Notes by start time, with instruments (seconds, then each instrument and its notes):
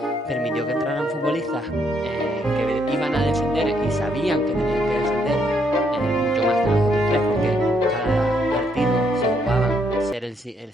Already playing: bassoon A#2
0.01 clarinet D4, cor anglais G#4, flute section F5
0.26 bassoon D#3, flute section D#5
0.48 clarinet D#4, cor anglais G4
0.73 clarinet D#4, cor anglais G4
0.98 bassoon A#2, cor anglais A#4
1.22 clarinet D#4, cor anglais C5
1.47 clarinet D#4, cor anglais A#4
1.72 double bass section D#2, bassoon G3, cello section A#4
2.20 viola section D#4, violin section A#4 D#5
2.44 double bass section A#1, bassoon C4, cello section G#4
2.68 cello section G4
2.91 viola section D#4, cello section F4, violin section A#4 D#5
3.15 double bass section G1, bassoon A#3, cello section D#4
3.61 bassoon G#3, viola section D#4, violin section A#4 D#5
3.84 double bass section G1, bassoon G3
4.31 viola section D#4, violin section A#4 D#5
4.55 double bass section F1, bassoon G#3, cello section F4
5.03 viola section D#4, violin section C5 F5
5.27 double bass section C2, bassoon D4, cello section A#4
5.51 cello section G#4
5.73 viola section D#4, cello section G4, violin section C5 F5
5.97 double bass section G#1, bassoon C4, cello section F4
6.43 bassoon A#3, viola section F4, violin section C5 F5
6.66 double bass section G#1, bassoon G#3, cello section D#4
6.90 cello section F4
7.12 cello section D#4, viola section F4, violin section C5 F5
7.35 double bass section A1, bassoon F#3, cello section D4
7.60 cello section E4
7.82 cello section F#4, viola section A4, violin section C5 D5
8.07 double bass section A1, bassoon C4, cello section E4
8.53 viola section A4, violin section C5 D5
8.77 double bass section B1, bassoon B3, cello section D4
9.23 bassoon A3, viola section G4, violin section B4 D5
9.46 double bass section B1, bassoon G3, cello section G4
9.69 cello section E4
9.92 cello section D4, viola section G4, violin section B4 D5